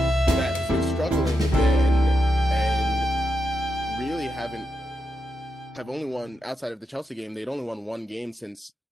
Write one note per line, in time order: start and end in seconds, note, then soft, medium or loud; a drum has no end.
0.00 0.26 C2 medium
0.00 1.12 E5 loud
0.27 0.68 F2 loud
0.27 0.39 C3 medium
0.27 0.39 E3 medium
0.27 0.39 G3 medium
0.27 0.39 C4 medium
0.27 0.39 E4 medium
0.27 0.39 A4 medium
0.27 kick soft
0.27 snare medium
0.27 hi-hat pedal medium
0.27 ride medium
0.55 ride medium
0.69 1.10 E2 medium
0.69 0.91 C3 medium
0.69 0.92 E3 medium
0.69 0.92 G3 medium
0.69 1.33 A3 medium
0.69 1.33 C4 medium
0.69 0.92 C4 medium
0.69 1.33 E4 medium
0.69 0.92 E4 medium
0.69 1.33 G4 medium
0.69 1.33 A4 medium
0.69 0.92 A4 medium
0.69 kick soft
1.11 1.52 D2 medium
1.11 1.23 C3 medium
1.11 1.23 E3 medium
1.11 1.23 G3 medium
1.11 1.23 C4 medium
1.11 1.23 E4 medium
1.11 1.23 A4 medium
1.11 hi-hat pedal medium
1.25 snare medium
1.40 snare medium
1.52 6.25 C2 loud
1.52 6.27 C3 medium
1.52 6.28 C3 medium
1.52 6.29 E3 medium
1.52 6.29 G3 medium
1.52 6.28 C4 medium
1.52 6.30 C4 medium
1.52 6.29 D4 medium
1.52 6.29 E4 medium
1.52 6.30 E4 medium
1.52 6.30 A4 medium
1.52 5.65 G5 medium
1.52 kick medium
1.52 crash medium
1.81 cymbal swell soft